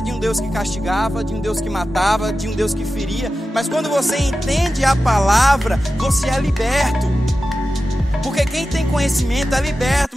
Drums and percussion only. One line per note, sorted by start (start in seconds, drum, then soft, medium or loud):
0.14 shaker medium
0.29 shaker soft
0.38 low woodblock soft
0.62 shaker medium
1.09 shaker medium
1.57 low woodblock soft
1.57 shaker medium
1.95 low woodblock medium
2.05 shaker medium
2.19 shaker soft
2.29 low woodblock soft
2.52 shaker medium
3.00 shaker soft
3.71 cross-stick medium
3.85 cross-stick medium
4.09 cross-stick medium
4.19 kick loud
4.33 low woodblock medium
4.42 open hi-hat medium
4.42 shaker medium
4.57 kick loud
4.66 finger snap loud
4.90 open hi-hat medium
4.90 shaker medium
5.38 kick loud
5.38 open hi-hat medium
5.38 shaker medium
5.61 finger snap loud
5.76 kick medium
5.85 open hi-hat medium
5.85 low woodblock soft
5.85 shaker medium
6.00 shaker soft
6.09 kick loud
6.23 low woodblock medium
6.33 open hi-hat medium
6.33 shaker medium
6.47 kick loud
6.56 finger snap loud
6.80 open hi-hat medium
6.80 low woodblock medium
6.80 shaker medium
6.95 low woodblock medium
7.28 kick loud
7.28 open hi-hat medium
7.28 shaker medium
7.52 finger snap loud
7.76 open hi-hat medium
7.76 shaker medium
7.90 shaker soft
8.00 kick loud
8.14 low woodblock medium
8.23 open hi-hat medium
8.23 shaker medium
8.38 kick loud
8.47 finger snap loud
8.71 open hi-hat medium
8.71 shaker medium
9.19 kick loud
9.19 open hi-hat medium
9.19 shaker medium
9.42 finger snap loud
9.57 kick medium
9.67 open hi-hat medium
9.67 low woodblock soft
9.67 shaker medium
9.81 shaker soft
9.90 kick loud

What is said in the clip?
de um Deus que castigava, de um Deus que matava, de um Deus que feria, mas quando você entende a palavra, você é liberto. Porque quem tem conhecimento é liberto,